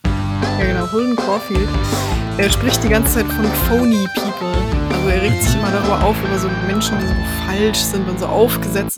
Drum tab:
CC |----------------|----------------|----------------|----------------|
HH |o---o---o---o---|o---o---o---o---|o---o---o---o---|o---o---o-------|
SD |----o-------o---|----o-------o---|----o-------o---|----o-------o-o-|
T2 |----------------|----------------|----------------|----------------|
FT |----------------|----------------|----------------|----------------|
BD |o-----o---------|o-o---o---o---o-|o-----o---------|o-o---o---o-----|

CC |x---------------|----------------|
HH |----------------|----------------|
SD |----------------|----------------|
T2 |----------o-----|----------------|
FT |-----------o----|----------------|
BD |o-----------o---|----------------|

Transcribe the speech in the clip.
Ja, genau, Holden Caulfield. Er spricht die ganze Zeit von phony people. Also er regt mhm. sich immer darüber auf, über so Menschen, die so falsch sind und so aufgesetzt.